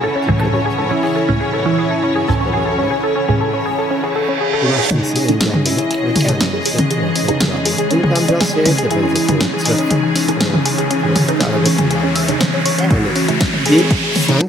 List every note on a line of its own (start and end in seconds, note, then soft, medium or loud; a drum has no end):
0.00 4.87 C#3 medium
0.00 4.87 E3 medium
0.00 4.87 C#4 medium
0.00 6.52 C#4 medium
0.00 4.87 E4 medium
0.00 0.13 A4 loud
0.00 4.87 C#5 medium
0.00 12.91 C#5 medium
0.00 6.11 F#5 medium
0.00 5.67 G#5 medium
0.15 0.26 C#4 medium
0.28 1.25 C#2 medium
0.28 1.25 A2 medium
0.28 1.25 E3 medium
0.28 1.25 C#4 medium
0.28 0.38 G#4 medium
0.41 0.51 A4 loud
0.53 0.63 C#4 loud
0.66 0.76 G#4 loud
0.78 0.88 A4 loud
0.91 1.56 E3 loud
0.91 1.01 C#4 loud
0.91 1.56 E4 loud
1.03 1.13 G#4 loud
1.16 1.26 A4 loud
1.28 1.41 C#2 medium
1.28 1.41 A2 medium
1.28 1.41 E3 medium
1.28 1.38 C#4 loud
1.28 1.41 C#4 loud
1.41 1.51 G#4 loud
1.53 1.63 A4 loud
1.66 2.31 E3 medium
1.66 1.76 C#4 loud
1.66 2.31 E4 loud
1.78 1.88 G#4 loud
1.91 2.01 A4 loud
2.03 2.13 C#4 loud
2.16 2.26 G#4 loud
2.28 3.25 C#2 medium
2.28 3.25 A2 medium
2.28 3.25 E3 medium
2.28 3.25 C#4 medium
2.28 2.38 A4 loud
2.41 2.51 C#4 loud
2.53 2.63 G#4 loud
2.66 2.76 A4 loud
2.78 2.88 C#4 loud
2.91 3.01 G#4 loud
3.03 3.13 A4 loud
3.16 3.26 C#4 loud
3.28 3.41 C#2 loud
3.28 3.41 A2 medium
3.28 3.41 E3 medium
3.28 3.41 C#4 loud
3.28 3.38 G#4 loud
3.41 3.51 A4 medium
3.53 3.63 C#4 loud
3.66 3.76 G#4 loud
3.79 3.88 A4 loud
3.91 4.01 C#4 loud
3.91 reverse cymbal medium
4.04 4.13 G#4 loud
4.16 4.26 A4 loud
4.28 4.38 C#4 loud
4.41 4.51 G#4 loud
4.53 4.63 A4 loud
4.66 4.76 C#4 loud
4.78 4.88 G#4 loud
4.91 14.42 C#3 medium
4.91 14.42 E3 medium
4.91 12.87 E3 medium
4.91 12.87 G#3 medium
4.91 5.01 C#4 loud
4.91 5.56 D#4 loud
4.91 12.87 G#4 medium
4.91 8.87 D#5 medium
4.91 closed hi-hat medium
4.91 mid tom medium
4.91 riser medium
5.03 5.13 G#4 loud
5.16 5.26 G#4 loud
5.16 9.02 D#5 medium
5.16 open hi-hat loud
5.28 5.41 C#3 loud
5.28 5.41 E3 medium
5.28 5.38 C#4 loud
5.28 5.41 D#4 loud
5.28 closed hi-hat medium
5.41 5.51 G#4 loud
5.41 snare loud
5.41 closed hi-hat medium
5.53 5.63 G#4 loud
5.53 mid tom medium
5.66 5.76 C#4 loud
5.66 6.31 E4 loud
5.66 open hi-hat loud
5.78 5.88 G#4 loud
5.78 closed hi-hat medium
5.91 6.01 G#4 loud
5.91 closed hi-hat medium
6.03 6.13 C#4 loud
6.16 6.26 G#4 medium
6.16 open hi-hat loud
6.16 mid tom medium
6.28 7.25 C#3 medium
6.28 7.25 E3 medium
6.28 7.25 D#4 medium
6.28 6.38 G#4 medium
6.28 closed hi-hat medium
6.41 6.51 C#4 loud
6.41 snare loud
6.41 closed hi-hat medium
6.53 6.63 G#4 loud
6.66 6.76 G#4 loud
6.66 open hi-hat loud
6.78 6.88 C#4 loud
6.78 closed hi-hat medium
6.78 mid tom medium
6.91 7.01 G#4 loud
6.91 closed hi-hat medium
7.03 7.13 G#4 loud
7.16 7.26 C#4 loud
7.16 open hi-hat loud
7.28 7.41 C#3 loud
7.28 7.41 E3 medium
7.28 7.41 D#4 loud
7.28 7.38 G#4 loud
7.28 closed hi-hat medium
7.40 7.51 G#4 loud
7.40 snare loud
7.40 closed hi-hat medium
7.40 mid tom medium
7.53 7.63 C#4 loud
7.65 7.76 G#4 loud
7.65 open hi-hat loud
7.78 7.88 G#4 loud
7.78 closed hi-hat medium
7.91 8.01 C#4 loud
7.91 closed hi-hat medium
8.03 8.13 G#4 loud
8.03 mid tom medium
8.15 8.26 G#4 loud
8.15 open hi-hat loud
8.28 9.25 C#3 medium
8.28 9.25 E3 medium
8.28 8.38 C#4 loud
8.28 9.25 D#5 loud
8.28 closed hi-hat medium
8.41 8.51 G#4 loud
8.41 snare loud
8.41 closed hi-hat medium
8.53 8.63 G#4 loud
8.66 8.76 C#4 loud
8.66 open hi-hat loud
8.66 mid tom medium
8.78 8.88 G#4 loud
8.78 closed hi-hat medium
8.91 12.87 C#4 medium
8.91 9.56 E4 loud
8.91 9.01 G#4 loud
8.91 closed hi-hat medium
9.03 9.13 C#4 loud
9.16 9.26 G#4 loud
9.16 open hi-hat loud
9.28 9.41 C#3 loud
9.28 9.41 E3 medium
9.28 9.41 D#4 loud
9.28 9.38 G#4 loud
9.28 closed hi-hat medium
9.28 mid tom medium
9.41 9.51 C#4 medium
9.41 snare loud
9.41 closed hi-hat medium
9.53 9.63 G#4 loud
9.65 10.31 D#4 loud
9.65 9.76 G#4 loud
9.65 open hi-hat loud
9.78 9.88 C#4 loud
9.78 closed hi-hat medium
9.91 10.01 G#4 loud
9.91 closed hi-hat medium
9.91 mid tom medium
10.03 10.13 G#4 loud
10.15 10.26 C#4 loud
10.15 open hi-hat loud
10.28 11.25 C#3 medium
10.28 11.25 E3 medium
10.28 11.25 D#4 medium
10.28 10.38 G#4 loud
10.28 closed hi-hat medium
10.40 10.51 G#4 loud
10.40 snare loud
10.40 closed hi-hat medium
10.53 10.63 C#4 loud
10.53 mid tom medium
10.65 10.76 G#4 loud
10.65 open hi-hat loud
10.78 10.88 G#4 loud
10.78 closed hi-hat medium
10.91 11.01 C#4 loud
10.91 closed hi-hat medium
11.03 11.13 G#4 loud
11.16 11.26 G#4 loud
11.16 open hi-hat loud
11.16 mid tom medium
11.28 11.41 C#3 loud
11.28 11.41 E3 medium
11.28 11.38 C#4 loud
11.28 11.41 D#4 loud
11.28 closed hi-hat medium
11.41 11.51 G#4 loud
11.41 snare loud
11.41 closed hi-hat medium
11.53 11.63 G#4 loud
11.66 11.76 C#4 loud
11.66 open hi-hat loud
11.78 11.88 G#4 loud
11.78 closed hi-hat medium
11.78 mid tom medium
11.91 12.01 G#4 loud
11.91 closed hi-hat medium
12.03 12.13 C#4 loud
12.15 12.26 E5 loud
12.15 open hi-hat loud
12.28 12.89 C#3 medium
12.28 12.89 E3 medium
12.28 12.34 C#4 medium
12.28 12.89 D#4 medium
12.28 closed hi-hat medium
12.41 12.51 C4 medium
12.41 snare loud
12.41 closed hi-hat soft
12.41 mid tom medium
12.53 12.59 C#4 loud
12.66 12.76 C#5 loud
12.66 open hi-hat loud
12.78 12.88 C#4 loud
12.78 closed hi-hat medium
12.90 14.42 C#3 medium
12.90 14.42 E3 medium
12.90 14.42 A3 medium
12.90 14.42 E4 medium
12.90 13.56 F#4 loud
12.90 13.01 G#4 loud
12.90 14.42 C#5 medium
12.90 kick loud
12.90 closed hi-hat medium
12.90 mid tom medium
13.03 13.13 C4 medium
13.15 13.26 C#4 loud
13.15 open hi-hat loud
13.28 13.41 C#3 loud
13.28 13.41 A3 medium
13.28 13.41 E4 loud
13.28 13.38 G#4 loud
13.28 closed hi-hat medium
13.41 13.51 C4 medium
13.41 kick loud
13.41 snare loud
13.41 closed hi-hat medium
13.53 13.63 C#4 loud
13.53 mid tom medium
13.65 14.42 A3 medium
13.65 13.76 G#4 loud
13.65 14.31 G#4 loud
13.65 open hi-hat loud
13.78 13.88 C4 medium
13.78 closed hi-hat medium
13.91 14.01 C#4 loud
13.91 14.42 C#5 medium
13.91 kick loud
13.91 closed hi-hat medium
14.03 14.13 G#4 loud
14.16 14.26 C4 medium
14.16 open hi-hat loud
14.16 mid tom medium
14.28 14.42 C#3 medium
14.28 14.42 A3 medium
14.28 14.38 C#4 loud
14.28 14.42 E4 medium
14.28 closed hi-hat medium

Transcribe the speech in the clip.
dikkat etmek, başkalarına bulaşmasını engellemek ve kendimizde e, tedbir almak. Bunu ben biraz şeye de benzetiyorum. Trafik e, trafikte araba kullanmaya. Evet. Hani bir sen